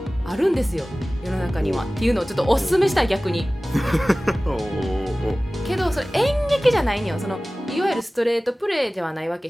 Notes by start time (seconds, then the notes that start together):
Already playing: A#4 A#5
0.06 F#3 A#3 D#4 F#4, kick, shaker
0.19 F#2 B3 C#4 D#4 F#4 A#4, shaker
0.30 open hi-hat
0.43 A#3 D#4 F#4, shaker
0.53 F#3 B3 D#4 E4 G#4 G#5, muted fingered electric bass stroke, kick, shaker
0.67 E2, shaker
0.77 F#3 B3 D#4 G#4, open hi-hat, low conga
0.91 E1 F#3 B3 D#4 E4 G#4, high conga, low conga, shaker
1.01 F#3 B3 D#4 G#4, kick, snare
1.16 shaker
1.25 B1 F#3 B3 D#4 G#4, open hi-hat
1.38 G#3 B3 D#4 F#4 G#4 A#4, high conga, shaker
1.49 G#2 F#3 B3 D#4 A#4, kick, shaker
1.62 G#1 B3 D#4 A#4, shaker
1.72 F#3 G#3 B3 D#4 F#4 A#4, open hi-hat
1.85 G#2, shaker
1.96 F#3 B3 D#4 A#4, kick, snare
2.10 F#2 G#3 B3 D#4 F#4 A#4, shaker
2.21 open hi-hat
2.34 C#3 B3 D#4 A#4, shaker
2.44 E3 G#3 B3 C#4 D#4 E4 G#4 B4, muted fingered electric bass stroke, kick, shaker
2.58 C#2, shaker
2.68 E3 B3 D#4 G#4, open hi-hat, low conga
2.81 C#3 G#3 C#4 D#4 E4 B4, high conga, low conga, shaker
2.92 E3 B3 D#4 G#4, kick, snare, shaker
3.06 shaker
3.15 G#2 E3 B3 D#4 G#4, open hi-hat
3.29 B3 C#4 D#4 F#4 G#4 A#4, high conga, shaker
3.39 F#3 A#3 D#4, kick, shaker
3.53 A#3 D#4, muted fingered electric bass stroke, shaker
3.63 B1 F#3 A#3 B3 C#4 D#4 F#4 A#4, open hi-hat
3.76 shaker
3.87 F#3 A#3 D#4, kick, snare, shaker
4.00 B1 B3 C#4 D#4 F#4 A#4, shaker
4.11 E1, open hi-hat
4.24 A#3 D#4, shaker
4.35 F#3 B3 D#4 E4 G#4, kick, shaker
4.49 E2, shaker
4.58 F#3 B3 D#4 G#4, open hi-hat, low conga
4.72 E1 F#3 B3 D#4 E4 G#4, high conga, low conga, shaker
4.81 F#3 B3 D#4 G#4, kick, snare, shaker
4.96 shaker
5.06 B1 F#3 B3 D#4 G#4, open hi-hat
5.19 G#3 B3 D#4 F#4 G#4 A#4, high conga, shaker
5.30 G#2 F#3 B3 D#4 A#4, kick, shaker
5.43 G#1 B3 D#4 A#4, shaker
5.53 F#3 G#3 B3 D#4 F#4 A#4, open hi-hat
5.67 G#2, shaker
5.78 F#3 B3 D#4 A#4, kick, snare
5.91 F#2 G#3 B3 D#4 F#4 A#4, shaker
6.02 open hi-hat
6.14 C#3 B3 D#4 A#4, shaker
6.25 E3 G#3 B3 C#4 D#4 E4 G#4 B4, muted fingered electric bass stroke, kick, shaker
6.39 C#2, shaker
6.49 E3 B3 D#4 G#4, open hi-hat, low conga
6.62 C#3 G#3 C#4 D#4 E4 B4, high conga, low conga, shaker
6.73 E3 B3 D#4 G#4, kick, snare, shaker
6.86 shaker
6.96 G#2 E3 B3 D#4 G#4, snare, open hi-hat
7.09 B3 C#4 D#4 F#4 G#4 A#4, high conga, shaker
7.20 F#3 A#3 D#4 F#4, shaker
7.33 A#3 D#4 F#4, shaker
7.44 F#3 A#3 D#4 F#4, open hi-hat
7.58 B3 C#4 D#4 F#4 A#4, shaker
7.68 F#3 A#3 B3 C#4 D#4 F#4 C#5, snare, shaker
7.82 shaker
7.92 B3 C#4 D#4 F#4 B4, open hi-hat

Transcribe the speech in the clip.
あるんですよ、世の中には。っていうのをちょっとおすすめしたい逆に。けどそれ演劇じゃないんよ。そのいわゆるストレートプレーではないわけ。